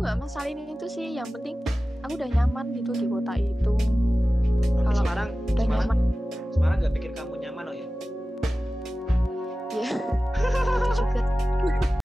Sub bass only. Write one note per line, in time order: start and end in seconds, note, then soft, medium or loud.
0.00 0.19 A#1 loud
2.33 2.49 C#2 medium
3.60 5.24 A#1 medium
5.47 5.85 G#1 medium
5.89 6.10 A#1 loud
6.55 6.72 D#2 medium
6.74 6.95 F#1 loud
9.08 9.25 A#1 loud
10.35 12.00 F#1 medium